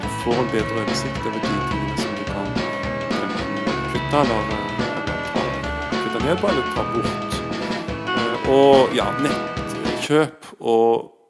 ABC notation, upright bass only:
X:1
M:4/4
L:1/8
Q:"Swing" 1/4=214
K:A
V:1 name="Upright bass" clef=bass
A,,, E,, C,,2 A,,,2 C,,2 | A,,,2 C,,2 C,,2 F,,,2 | E,,, B,,, G,,,2 E,,,2 G,,,2 | A,,,2 C,,2 C,,2 C,,2 |
E,,, B,,, G,,,2 E,,,2 C,,2 | D,,2 F,,2 F,,2 ^D,,2 | E,,, B,,, G,,,2 E,,,2 G,,,2 | A,,,2 A,,,2 A,,,2 F,,,2 |
E,,,2 E,,,2 E,,,2 G,,,2 |]